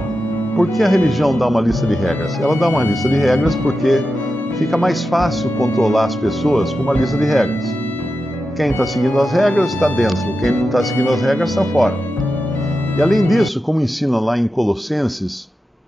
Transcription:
0.00 0.97 A2 loud
0.00 1.69 C#3 medium
0.00 1.69 A3 medium
0.00 2.13 C#4 medium
0.00 0.32 E4 medium
0.00 1.68 E4 medium
0.00 0.67 F#4 medium
0.00 1.20 G#4 medium
0.00 0.66 C#5 medium
0.32 1.01 E4 medium
0.32 frame drum soft
0.66 3.11 F#4 medium
0.66 1.33 B4 loud
0.66 frame drum soft
1.01 1.34 E2 medium
1.01 1.37 E4 medium
1.01 frame drum soft
1.37 2.40 E4 medium
1.70 2.71 B2 medium
1.70 8.65 B2 medium
1.70 5.25 C#3 medium
1.70 5.17 A3 medium
1.70 5.17 B3 medium
1.70 2.07 D5 medium
1.70 frame drum medium
2.06 3.10 D4 medium
2.06 2.35 E5 medium
2.34 2.42 G#5 medium
2.41 2.74 E4 medium
2.41 3.45 F#5 loud
2.75 3.42 F#2 medium
2.75 4.14 E4 medium
2.75 frame drum soft
3.10 3.52 D4 medium
3.10 frame drum soft
3.45 4.46 B2 medium
3.45 3.86 C#4 medium
3.45 3.78 C#5 medium
3.45 frame drum medium
3.80 4.85 D4 medium
3.80 4.13 D5 medium
4.15 4.50 E4 medium
4.15 4.53 C#5 medium
4.49 5.15 E3 medium
4.49 5.89 E4 medium
4.49 5.03 B4 medium
4.49 frame drum soft
4.85 5.26 D4 medium
4.85 frame drum soft
5.19 6.20 A2 loud
5.19 8.65 B3 medium
5.19 5.61 C#4 medium
5.19 8.65 F#4 medium
5.19 6.21 C#5 medium
5.19 frame drum medium
5.55 6.66 D4 medium
5.89 6.25 E4 medium
6.24 6.90 E2 medium
6.24 7.63 E4 medium
6.24 6.97 C#5 medium
6.24 frame drum soft
6.60 6.93 C#4 medium
6.60 frame drum soft
6.94 7.95 A2 medium
6.94 7.36 C#4 medium
6.94 7.64 E5 medium
6.94 frame drum medium
7.30 8.39 D4 medium
7.64 7.98 E4 medium
7.64 8.30 E5 medium
7.98 8.64 E2 medium
7.98 9.38 E4 medium
7.98 frame drum soft
8.33 8.67 C#4 medium
8.67 9.69 B2 medium
8.67 12.14 D3 medium
8.67 12.14 A3 medium
8.67 12.14 B3 medium
8.67 9.09 C#4 medium
8.67 9.02 F#5 medium
8.67 frame drum medium
9.03 10.06 D4 medium
9.03 9.41 G#5 medium
9.39 9.72 E4 medium
9.39 10.43 A5 loud
9.73 10.39 F#2 medium
9.73 11.11 E4 medium
9.73 frame drum soft
10.07 10.49 D4 medium
10.07 frame drum soft
10.43 11.44 B2 medium
10.43 10.83 C#4 medium
10.43 10.59 E5 medium
10.43 frame drum medium
10.77 11.81 D4 medium
10.77 11.16 F#5 loud
11.12 11.47 E4 medium
11.12 11.87 B4 medium
11.47 12.14 F#2 medium
11.47 12.87 E4 medium
11.47 frame drum soft
11.81 12.22 D4 medium
11.81 frame drum soft
11.85 12.21 C#5 medium
12.16 13.19 E2 loud
12.16 13.49 C#3 medium
12.16 13.49 E3 medium
12.16 13.49 G#3 medium
12.16 13.49 F#4 medium
12.16 12.56 D5 medium
12.16 frame drum soft
12.52 13.49 D4 medium
12.52 13.26 E5 medium
12.87 13.22 E4 medium
13.22 13.49 B2 medium
13.22 13.49 E4 medium
13.22 13.49 F#5 loud
13.22 frame drum soft

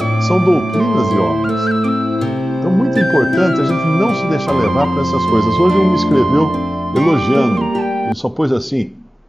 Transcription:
0.00 2.21 A2 medium
0.00 0.73 A3 medium
0.00 2.19 A3 medium
0.00 1.84 C4 soft
0.00 4.44 E4 medium
0.00 4.44 C5 medium
0.00 0.69 D6 medium
0.69 0.76 D6 medium
0.74 1.48 A3 medium
0.74 0.81 D6 medium
0.80 1.46 C6 medium
1.11 3.33 E4 medium
1.44 1.51 F6 medium
1.49 2.30 A3 medium
1.49 1.68 E6 medium
1.67 1.72 G6 medium
1.71 1.85 E6 medium
1.84 2.95 C4 medium
1.84 1.89 D6 medium
1.88 2.23 E6 medium
2.21 4.47 C3 medium
2.21 4.46 G3 medium
2.95 3.69 C4 medium
2.95 3.02 A6 medium
3.01 3.32 G6 loud
3.32 4.56 E4 medium
3.32 3.38 G6 medium
3.37 3.55 F6 loud
3.53 3.72 E6 loud
3.69 5.27 C4 medium
3.69 4.48 D6 loud
4.09 4.56 G3 medium
4.47 6.95 F2 medium
4.47 6.93 A3 medium
4.47 6.93 F4 medium
4.47 6.93 D5 medium
4.47 4.65 C6 loud
4.64 4.82 C6 loud
4.64 4.68 D6 medium
4.81 4.85 A#5 medium
4.81 6.11 C6 loud
5.28 6.10 A3 medium
5.69 6.96 D4 medium
6.11 7.03 A3 soft
6.11 6.97 C6 medium
6.54 7.03 C4 soft
6.93 8.12 G3 medium
6.93 8.12 A#3 medium
6.93 8.12 G4 medium
6.93 7.74 G4 soft
6.93 8.12 D5 medium
6.93 7.59 D6 medium
7.35 8.12 A#3 soft
7.57 7.80 A#5 medium
7.57 7.62 C6 medium
7.75 8.12 G4 medium
7.75 7.83 A5 medium
7.82 8.12 G5 medium

